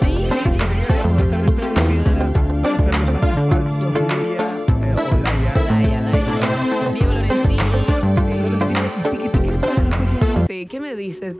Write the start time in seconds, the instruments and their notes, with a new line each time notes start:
Already playing: supersaw synth A4 G5
0.02 analog synth bass F1, synth pluck A3 C4 F4 G4, supersaw synth F5 C6, kick, closed hi-hat
0.17 muted clean electric guitar stroke
0.31 supersaw synth C4 C5, clean electric guitar D4, closed hi-hat
0.45 analog synth bass F1, synth pluck A3 C4 F4 G4, clean electric guitar F4, kick
0.60 muted clean electric guitar stroke, clap, closed hi-hat
0.89 synth pluck A3 C4 F4 G4, supersaw synth A3 A4, clean electric guitar C4, kick, closed hi-hat
1.04 analog synth bass F2, clean electric guitar A3
1.18 synth pluck A3 C4 F4 G4, kick, closed hi-hat
1.48 clean electric guitar A3, kick, closed hi-hat
1.62 synth pluck A3 C4 F4 G4, closed hi-hat
1.76 analog synth bass E2, clean electric guitar C4, clap, closed hi-hat
2.06 analog synth bass D2, synth pluck A3 C4 F4 G4, muted clean electric guitar stroke, kick, open hi-hat
2.20 clean electric guitar C4
2.35 analog synth bass D2, synth pluck A3 D4 F4 A4, supersaw synth D5 D6, kick, closed hi-hat
2.50 muted clean electric guitar stroke
2.64 clean electric guitar C4, supersaw synth D4 D5, closed hi-hat
2.78 analog synth bass D2, synth pluck A3 D4 F4 A4, clean electric guitar D4, kick
2.93 muted clean electric guitar stroke, clap, closed hi-hat
3.08 clean electric guitar C4
3.22 synth pluck A3 D4 F4 A4, clean electric guitar D4, supersaw synth F4 F5, kick, closed hi-hat
3.37 analog synth bass D3
3.51 synth pluck A3 D4 F4 A4, clean electric guitar F4, kick, closed hi-hat
3.66 muted clean electric guitar stroke
3.81 closed hi-hat
3.95 synth pluck A3 D4 F4 A4, clean electric guitar F4, closed hi-hat
4.09 clap, closed hi-hat
4.39 synth pluck A3 D4 F4 A4, clean electric guitar D4, open hi-hat
4.68 analog synth bass A1, synth pluck A3 C4 E4 A4, supersaw synth C4 A4 E5 A5, kick, closed hi-hat
4.83 muted clean electric guitar stroke
4.97 clean electric guitar D4, supersaw synth E4 E5, closed hi-hat
5.12 analog synth bass A1, synth pluck A3 C4 E4 B4, clean electric guitar E4, kick
5.26 muted clean electric guitar stroke, clap, closed hi-hat
5.55 synth pluck A3 C4 E4 A4, clean electric guitar C4, supersaw synth E4 E5, kick, closed hi-hat
5.70 analog synth bass A2, clean electric guitar A3
5.84 synth pluck A3 C4 E4 A4, kick, closed hi-hat
6.14 clean electric guitar A3, supersaw synth D4 D5, kick, closed hi-hat
6.28 synth pluck A3 C4 E4 A4, closed hi-hat
6.42 clean electric guitar C4, supersaw synth C4 C5, clap, closed hi-hat
6.72 synth pluck A3 C4 E4 A4, muted clean electric guitar stroke, open hi-hat
6.86 clean electric guitar C4
7.01 analog synth bass G1, synth pluck A3 D4 G4 A4, supersaw synth D5 G5 D6, kick, closed hi-hat
7.16 muted clean electric guitar stroke
7.30 clean electric guitar C4, supersaw synth C4 C5, closed hi-hat
7.44 analog synth bass G1, synth pluck A3 D4 G4 A4, clean electric guitar D4, kick
7.59 muted clean electric guitar stroke, clap, closed hi-hat
7.74 clean electric guitar C4
7.88 synth pluck A3 D4 G4 C5, clean electric guitar D4, supersaw synth D4 D5, kick, closed hi-hat
8.03 analog synth bass G2
8.17 synth pluck A3 D4 G4 A4, clean electric guitar F4, kick, closed hi-hat
8.32 muted clean electric guitar stroke
8.47 closed hi-hat
8.61 synth pluck A3 D4 G4 C5, clean electric guitar F4, closed hi-hat
8.75 clap, closed hi-hat
9.05 synth pluck A3 D4 G4 A4, clean electric guitar D4, open hi-hat
9.34 analog synth bass F1, synth pluck A3 C4 F4 G4, supersaw synth F5 C6, kick, closed hi-hat
9.49 muted clean electric guitar stroke
9.63 supersaw synth C4 C5, clean electric guitar D4, closed hi-hat
9.77 analog synth bass F1, synth pluck A3 C4 F4 G4, clean electric guitar C4, kick
9.92 muted clean electric guitar stroke, clap, closed hi-hat
10.21 synth pluck A3 C4 F4 A4, clean electric guitar A3, supersaw synth A3 A4, kick, closed hi-hat
10.36 analog synth bass F2, clean electric guitar G3